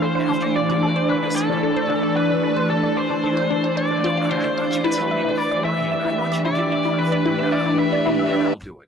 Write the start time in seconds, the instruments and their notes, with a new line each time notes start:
Already playing: ambient pad E3 A3 D4 G4 C5
0.02 synth arpeggio sound A4, lead electric guitar C5
0.15 synth arpeggio sound C5
0.29 synth arpeggio sound D4
0.42 synth arpeggio sound D5
0.56 synth arpeggio sound D5, lead electric guitar D5
0.69 synth arpeggio sound D4
0.83 synth arpeggio sound A4
0.96 synth arpeggio sound C5
1.04 ambient pad D5
1.09 synth arpeggio sound D4, lead electric guitar B4
1.23 synth arpeggio sound D5
1.36 lead electric guitar A4, synth arpeggio sound D5
1.50 synth arpeggio sound D4
1.63 synth arpeggio sound A4
1.76 synth arpeggio sound C5
1.90 synth arpeggio sound D4
2.03 synth arpeggio sound D5
2.16 lead electric guitar B4, synth arpeggio sound D5
2.30 synth arpeggio sound D4
2.43 synth arpeggio sound A4
2.56 synth arpeggio sound C5
2.70 synth arpeggio sound D4, lead electric guitar A4
2.83 synth arpeggio sound D5
2.97 lead electric guitar C5, synth arpeggio sound D5
3.10 synth arpeggio sound D4
3.24 synth arpeggio sound A4
3.37 synth arpeggio sound C5
3.50 synth arpeggio sound D4
3.64 synth arpeggio sound D5
3.77 synth arpeggio sound D5, lead electric guitar D5
3.91 synth arpeggio sound D4
4.04 synth arpeggio sound F4
4.17 synth arpeggio sound F4
4.31 synth arpeggio sound D4, lead electric guitar C5
4.44 synth arpeggio sound D4
4.58 synth arpeggio sound F5
4.71 synth arpeggio sound F5
4.84 ambient pad E3, synth arpeggio sound E4, lead electric guitar B4
4.98 synth arpeggio sound E5
5.11 synth arpeggio sound E5
5.25 ambient pad A3, synth arpeggio sound E4
5.38 synth arpeggio sound B4, lead electric guitar D5
5.51 synth arpeggio sound D5
5.56 ambient pad G4
5.63 ambient pad D4, synth arpeggio sound E4, lead electric guitar E5
5.78 synth arpeggio sound E5
5.92 synth arpeggio sound E5
6.05 synth arpeggio sound E4
6.18 synth arpeggio sound B4
6.32 synth arpeggio sound D5
6.43 synth arpeggio sound E4, ambient pad B4, lead electric guitar D5
6.59 synth arpeggio sound E5
6.72 synth arpeggio sound E5
6.85 synth arpeggio sound E4
6.99 lead electric guitar B4, synth arpeggio sound B4
7.12 synth arpeggio sound D5
7.25 synth arpeggio sound E4
7.39 synth arpeggio sound E5
7.52 lead electric guitar D5, synth arpeggio sound E5
7.66 synth arpeggio sound E4
7.79 synth arpeggio sound B4, lead electric guitar E5
7.92 synth arpeggio sound D5
8.06 synth arpeggio sound E4
8.19 synth arpeggio sound E5
8.33 synth arpeggio sound E5
8.46 synth arpeggio sound E4